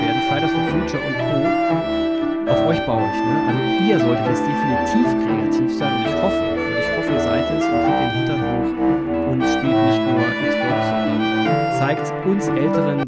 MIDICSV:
0, 0, Header, 1, 7, 480
1, 0, Start_track
1, 0, Key_signature, 0, "minor"
1, 0, Tempo, 513259
1, 628, Time_signature, 7, 3, 24, 8
1, 12188, End_track
2, 0, Start_track
2, 0, Title_t, "Violin"
2, 0, Program_c, 0, 40
2, 0, Note_on_c, 0, 79, 95
2, 623, Note_on_c, 0, 71, 79
2, 637, Note_off_c, 0, 79, 0
2, 872, Note_on_c, 0, 74, 76
2, 886, Note_off_c, 0, 71, 0
2, 1118, Note_on_c, 0, 76, 85
2, 1132, Note_off_c, 0, 74, 0
2, 1350, Note_on_c, 0, 77, 89
2, 1364, Note_off_c, 0, 76, 0
2, 1591, Note_on_c, 0, 76, 95
2, 1605, Note_off_c, 0, 77, 0
2, 2129, Note_off_c, 0, 76, 0
2, 2312, Note_on_c, 0, 76, 84
2, 2533, Note_off_c, 0, 76, 0
2, 2550, Note_on_c, 0, 79, 80
2, 2657, Note_off_c, 0, 79, 0
2, 2800, Note_on_c, 0, 81, 86
2, 3263, Note_on_c, 0, 79, 100
2, 3277, Note_off_c, 0, 81, 0
2, 3737, Note_on_c, 0, 76, 84
2, 3751, Note_off_c, 0, 79, 0
2, 3982, Note_on_c, 0, 81, 89
2, 3996, Note_off_c, 0, 76, 0
2, 5183, Note_off_c, 0, 81, 0
2, 5426, Note_on_c, 0, 79, 86
2, 5658, Note_on_c, 0, 76, 90
2, 5672, Note_off_c, 0, 79, 0
2, 6136, Note_off_c, 0, 76, 0
2, 6141, Note_on_c, 0, 74, 85
2, 6589, Note_off_c, 0, 74, 0
2, 6631, Note_on_c, 0, 76, 94
2, 7117, Note_on_c, 0, 77, 78
2, 7131, Note_off_c, 0, 76, 0
2, 7359, Note_on_c, 0, 79, 93
2, 7373, Note_off_c, 0, 77, 0
2, 7892, Note_off_c, 0, 79, 0
2, 8799, Note_on_c, 0, 79, 89
2, 9016, Note_off_c, 0, 79, 0
2, 9031, Note_on_c, 0, 76, 95
2, 9475, Note_off_c, 0, 76, 0
2, 9519, Note_on_c, 0, 74, 92
2, 10004, Note_on_c, 0, 76, 89
2, 10018, Note_off_c, 0, 74, 0
2, 10463, Note_off_c, 0, 76, 0
2, 10468, Note_on_c, 0, 79, 91
2, 10706, Note_on_c, 0, 77, 82
2, 10720, Note_off_c, 0, 79, 0
2, 11247, Note_off_c, 0, 77, 0
2, 12152, Note_on_c, 0, 79, 88
2, 12188, Note_off_c, 0, 79, 0
2, 12188, End_track
3, 0, Start_track
3, 0, Title_t, "Celesta"
3, 0, Program_c, 1, 8
3, 0, Note_on_c, 1, 79, 65
3, 960, Note_off_c, 1, 79, 0
3, 2309, Note_on_c, 1, 74, 70
3, 3590, Note_off_c, 1, 74, 0
3, 3977, Note_on_c, 1, 71, 66
3, 4719, Note_on_c, 1, 76, 46
3, 5263, Note_off_c, 1, 71, 0
3, 5874, Note_off_c, 1, 76, 0
3, 6137, Note_on_c, 1, 71, 53
3, 6301, Note_on_c, 1, 74, 46
3, 6476, Note_on_c, 1, 76, 45
3, 7331, Note_on_c, 1, 79, 56
3, 7424, Note_off_c, 1, 71, 0
3, 7566, Note_off_c, 1, 74, 0
3, 7713, Note_off_c, 1, 76, 0
3, 8622, Note_off_c, 1, 79, 0
3, 9729, Note_on_c, 1, 74, 51
3, 9916, Note_on_c, 1, 79, 42
3, 10901, Note_off_c, 1, 74, 0
3, 11055, Note_off_c, 1, 79, 0
3, 11915, Note_on_c, 1, 71, 67
3, 12188, Note_off_c, 1, 71, 0
3, 12188, End_track
4, 0, Start_track
4, 0, Title_t, "Harp"
4, 0, Program_c, 2, 46
4, 0, Note_on_c, 2, 62, 61
4, 0, Note_on_c, 2, 64, 75
4, 144, Note_off_c, 2, 64, 0
4, 148, Note_on_c, 2, 64, 72
4, 385, Note_off_c, 2, 62, 0
4, 389, Note_on_c, 2, 62, 68
4, 625, Note_off_c, 2, 62, 0
4, 628, Note_on_c, 2, 62, 77
4, 1104, Note_off_c, 2, 64, 0
4, 1108, Note_on_c, 2, 64, 81
4, 1347, Note_off_c, 2, 62, 0
4, 1351, Note_on_c, 2, 62, 75
4, 1583, Note_off_c, 2, 64, 0
4, 1587, Note_on_c, 2, 64, 77
4, 1822, Note_off_c, 2, 64, 0
4, 1826, Note_on_c, 2, 64, 75
4, 2065, Note_off_c, 2, 62, 0
4, 2069, Note_on_c, 2, 62, 74
4, 2311, Note_off_c, 2, 62, 0
4, 2315, Note_on_c, 2, 62, 80
4, 2784, Note_off_c, 2, 64, 0
4, 2787, Note_on_c, 2, 64, 81
4, 3033, Note_off_c, 2, 62, 0
4, 3037, Note_on_c, 2, 62, 72
4, 3263, Note_off_c, 2, 64, 0
4, 3267, Note_on_c, 2, 64, 80
4, 3501, Note_off_c, 2, 64, 0
4, 3505, Note_on_c, 2, 64, 69
4, 3737, Note_off_c, 2, 62, 0
4, 3741, Note_on_c, 2, 62, 77
4, 3976, Note_off_c, 2, 62, 0
4, 3980, Note_on_c, 2, 62, 81
4, 4457, Note_off_c, 2, 64, 0
4, 4461, Note_on_c, 2, 64, 83
4, 4692, Note_off_c, 2, 62, 0
4, 4696, Note_on_c, 2, 62, 76
4, 4937, Note_off_c, 2, 64, 0
4, 4941, Note_on_c, 2, 64, 87
4, 5176, Note_off_c, 2, 64, 0
4, 5180, Note_on_c, 2, 64, 76
4, 5419, Note_off_c, 2, 62, 0
4, 5423, Note_on_c, 2, 62, 82
4, 5657, Note_off_c, 2, 64, 0
4, 5661, Note_on_c, 2, 64, 82
4, 6142, Note_off_c, 2, 62, 0
4, 6145, Note_on_c, 2, 62, 73
4, 6385, Note_off_c, 2, 64, 0
4, 6388, Note_on_c, 2, 64, 62
4, 6617, Note_off_c, 2, 62, 0
4, 6621, Note_on_c, 2, 62, 82
4, 6855, Note_off_c, 2, 64, 0
4, 6859, Note_on_c, 2, 64, 72
4, 7106, Note_on_c, 2, 67, 70
4, 7339, Note_off_c, 2, 64, 0
4, 7342, Note_on_c, 2, 64, 83
4, 7818, Note_off_c, 2, 62, 0
4, 7822, Note_on_c, 2, 62, 76
4, 8063, Note_off_c, 2, 64, 0
4, 8067, Note_on_c, 2, 64, 70
4, 8304, Note_off_c, 2, 62, 0
4, 8308, Note_on_c, 2, 62, 78
4, 8538, Note_off_c, 2, 64, 0
4, 8542, Note_on_c, 2, 64, 80
4, 8784, Note_off_c, 2, 67, 0
4, 8788, Note_on_c, 2, 67, 73
4, 9024, Note_off_c, 2, 64, 0
4, 9028, Note_on_c, 2, 64, 89
4, 9504, Note_off_c, 2, 62, 0
4, 9508, Note_on_c, 2, 62, 82
4, 9747, Note_off_c, 2, 64, 0
4, 9751, Note_on_c, 2, 64, 65
4, 9985, Note_off_c, 2, 62, 0
4, 9989, Note_on_c, 2, 62, 83
4, 10225, Note_off_c, 2, 64, 0
4, 10229, Note_on_c, 2, 64, 75
4, 10473, Note_off_c, 2, 67, 0
4, 10477, Note_on_c, 2, 67, 74
4, 10712, Note_on_c, 2, 52, 76
4, 11188, Note_off_c, 2, 62, 0
4, 11192, Note_on_c, 2, 62, 69
4, 11427, Note_off_c, 2, 64, 0
4, 11431, Note_on_c, 2, 64, 67
4, 11666, Note_off_c, 2, 62, 0
4, 11670, Note_on_c, 2, 62, 77
4, 11911, Note_off_c, 2, 64, 0
4, 11915, Note_on_c, 2, 64, 71
4, 12150, Note_off_c, 2, 67, 0
4, 12153, Note_on_c, 2, 67, 74
4, 12188, Note_off_c, 2, 52, 0
4, 12188, Note_off_c, 2, 62, 0
4, 12188, Note_off_c, 2, 64, 0
4, 12188, Note_off_c, 2, 67, 0
4, 12188, End_track
5, 0, Start_track
5, 0, Title_t, "String section"
5, 0, Program_c, 3, 48
5, 0, Note_on_c, 3, 52, 57
5, 0, Note_on_c, 3, 62, 59
5, 0, Note_on_c, 3, 67, 68
5, 2273, Note_off_c, 3, 52, 0
5, 2275, Note_off_c, 3, 62, 0
5, 2280, Note_off_c, 3, 67, 0
5, 2315, Note_on_c, 3, 67, 70
5, 2317, Note_on_c, 3, 57, 63
5, 2324, Note_on_c, 3, 60, 61
5, 5635, Note_off_c, 3, 57, 0
5, 5635, Note_off_c, 3, 67, 0
5, 5639, Note_off_c, 3, 60, 0
5, 5652, Note_on_c, 3, 62, 63
5, 5653, Note_on_c, 3, 69, 71
5, 5655, Note_on_c, 3, 52, 68
5, 7320, Note_off_c, 3, 52, 0
5, 7321, Note_off_c, 3, 62, 0
5, 7321, Note_off_c, 3, 69, 0
5, 7331, Note_on_c, 3, 52, 64
5, 7332, Note_on_c, 3, 59, 59
5, 7340, Note_on_c, 3, 48, 64
5, 9003, Note_off_c, 3, 59, 0
5, 9007, Note_off_c, 3, 48, 0
5, 9043, Note_on_c, 3, 57, 66
5, 9043, Note_on_c, 3, 71, 79
5, 10699, Note_off_c, 3, 57, 0
5, 10699, Note_off_c, 3, 71, 0
5, 10705, Note_on_c, 3, 50, 68
5, 10707, Note_on_c, 3, 62, 63
5, 12188, Note_off_c, 3, 50, 0
5, 12188, Note_off_c, 3, 52, 0
5, 12188, Note_off_c, 3, 62, 0
5, 12188, End_track
6, 0, Start_track
6, 0, Title_t, "Bass clarinet"
6, 0, Program_c, 4, 71
6, 261, Note_on_c, 4, 45, 76
6, 356, Note_off_c, 4, 45, 0
6, 500, Note_on_c, 4, 52, 81
6, 596, Note_off_c, 4, 52, 0
6, 619, Note_on_c, 4, 38, 95
6, 808, Note_off_c, 4, 38, 0
6, 984, Note_on_c, 4, 47, 80
6, 1263, Note_off_c, 4, 47, 0
6, 1345, Note_on_c, 4, 43, 78
6, 1439, Note_off_c, 4, 43, 0
6, 1582, Note_on_c, 4, 52, 90
6, 1677, Note_off_c, 4, 52, 0
6, 1694, Note_on_c, 4, 38, 75
6, 1884, Note_off_c, 4, 38, 0
6, 2063, Note_on_c, 4, 43, 72
6, 2157, Note_off_c, 4, 43, 0
6, 2304, Note_on_c, 4, 45, 91
6, 2582, Note_off_c, 4, 45, 0
6, 2663, Note_on_c, 4, 45, 89
6, 2850, Note_off_c, 4, 45, 0
6, 3033, Note_on_c, 4, 43, 77
6, 3216, Note_off_c, 4, 43, 0
6, 3261, Note_on_c, 4, 48, 93
6, 3448, Note_off_c, 4, 48, 0
6, 3618, Note_on_c, 4, 50, 78
6, 3714, Note_off_c, 4, 50, 0
6, 3871, Note_on_c, 4, 45, 86
6, 3962, Note_off_c, 4, 45, 0
6, 3984, Note_on_c, 4, 43, 91
6, 4169, Note_off_c, 4, 43, 0
6, 4345, Note_on_c, 4, 40, 89
6, 4623, Note_off_c, 4, 40, 0
6, 4705, Note_on_c, 4, 48, 77
6, 4797, Note_off_c, 4, 48, 0
6, 4939, Note_on_c, 4, 45, 82
6, 5034, Note_off_c, 4, 45, 0
6, 5057, Note_on_c, 4, 43, 73
6, 5245, Note_off_c, 4, 43, 0
6, 5423, Note_on_c, 4, 45, 68
6, 5516, Note_off_c, 4, 45, 0
6, 5659, Note_on_c, 4, 40, 101
6, 5939, Note_off_c, 4, 40, 0
6, 6020, Note_on_c, 4, 40, 74
6, 6207, Note_off_c, 4, 40, 0
6, 6383, Note_on_c, 4, 38, 73
6, 6476, Note_off_c, 4, 38, 0
6, 6621, Note_on_c, 4, 40, 92
6, 6977, Note_on_c, 4, 38, 74
6, 6991, Note_off_c, 4, 40, 0
6, 7072, Note_off_c, 4, 38, 0
6, 7216, Note_on_c, 4, 40, 90
6, 7312, Note_off_c, 4, 40, 0
6, 7341, Note_on_c, 4, 36, 102
6, 7528, Note_off_c, 4, 36, 0
6, 7579, Note_on_c, 4, 47, 76
6, 7766, Note_off_c, 4, 47, 0
6, 7819, Note_on_c, 4, 36, 87
6, 8099, Note_off_c, 4, 36, 0
6, 8175, Note_on_c, 4, 36, 90
6, 8364, Note_off_c, 4, 36, 0
6, 8426, Note_on_c, 4, 40, 89
6, 8703, Note_off_c, 4, 40, 0
6, 8778, Note_on_c, 4, 36, 86
6, 8966, Note_off_c, 4, 36, 0
6, 9020, Note_on_c, 4, 45, 107
6, 9300, Note_off_c, 4, 45, 0
6, 9387, Note_on_c, 4, 45, 90
6, 9572, Note_off_c, 4, 45, 0
6, 9735, Note_on_c, 4, 43, 81
6, 9832, Note_off_c, 4, 43, 0
6, 9979, Note_on_c, 4, 45, 101
6, 10341, Note_on_c, 4, 43, 91
6, 10355, Note_off_c, 4, 45, 0
6, 10436, Note_off_c, 4, 43, 0
6, 10579, Note_on_c, 4, 45, 74
6, 10675, Note_off_c, 4, 45, 0
6, 10694, Note_on_c, 4, 50, 106
6, 10885, Note_off_c, 4, 50, 0
6, 10934, Note_on_c, 4, 48, 86
6, 11125, Note_off_c, 4, 48, 0
6, 11173, Note_on_c, 4, 50, 90
6, 11456, Note_off_c, 4, 50, 0
6, 11542, Note_on_c, 4, 50, 88
6, 11730, Note_off_c, 4, 50, 0
6, 11784, Note_on_c, 4, 55, 75
6, 12064, Note_off_c, 4, 55, 0
6, 12142, Note_on_c, 4, 47, 84
6, 12188, Note_off_c, 4, 47, 0
6, 12188, End_track
7, 0, Start_track
7, 0, Title_t, "Frame drum"
7, 152, Note_on_c, 9, 64, 19
7, 246, Note_off_c, 9, 64, 0
7, 630, Note_on_c, 9, 64, 58
7, 724, Note_off_c, 9, 64, 0
7, 1595, Note_on_c, 9, 64, 53
7, 1689, Note_off_c, 9, 64, 0
7, 1834, Note_on_c, 9, 64, 15
7, 1928, Note_off_c, 9, 64, 0
7, 2310, Note_on_c, 9, 64, 46
7, 2403, Note_off_c, 9, 64, 0
7, 3266, Note_on_c, 9, 64, 51
7, 3359, Note_off_c, 9, 64, 0
7, 3500, Note_on_c, 9, 64, 16
7, 3594, Note_off_c, 9, 64, 0
7, 3975, Note_on_c, 9, 64, 52
7, 4068, Note_off_c, 9, 64, 0
7, 4703, Note_on_c, 9, 64, 19
7, 4796, Note_off_c, 9, 64, 0
7, 4939, Note_on_c, 9, 64, 67
7, 5032, Note_off_c, 9, 64, 0
7, 5660, Note_on_c, 9, 64, 54
7, 5753, Note_off_c, 9, 64, 0
7, 5895, Note_on_c, 9, 64, 18
7, 5989, Note_off_c, 9, 64, 0
7, 6616, Note_on_c, 9, 64, 59
7, 6710, Note_off_c, 9, 64, 0
7, 7104, Note_on_c, 9, 64, 16
7, 7197, Note_off_c, 9, 64, 0
7, 7347, Note_on_c, 9, 64, 52
7, 7441, Note_off_c, 9, 64, 0
7, 8304, Note_on_c, 9, 64, 53
7, 8398, Note_off_c, 9, 64, 0
7, 8783, Note_on_c, 9, 64, 18
7, 8876, Note_off_c, 9, 64, 0
7, 9018, Note_on_c, 9, 64, 52
7, 9112, Note_off_c, 9, 64, 0
7, 9985, Note_on_c, 9, 64, 51
7, 10078, Note_off_c, 9, 64, 0
7, 10468, Note_on_c, 9, 64, 18
7, 10562, Note_off_c, 9, 64, 0
7, 10710, Note_on_c, 9, 64, 60
7, 10804, Note_off_c, 9, 64, 0
7, 10950, Note_on_c, 9, 64, 20
7, 11043, Note_off_c, 9, 64, 0
7, 11664, Note_on_c, 9, 64, 59
7, 11757, Note_off_c, 9, 64, 0
7, 11912, Note_on_c, 9, 64, 18
7, 12005, Note_off_c, 9, 64, 0
7, 12149, Note_on_c, 9, 64, 19
7, 12188, Note_off_c, 9, 64, 0
7, 12188, End_track
0, 0, End_of_file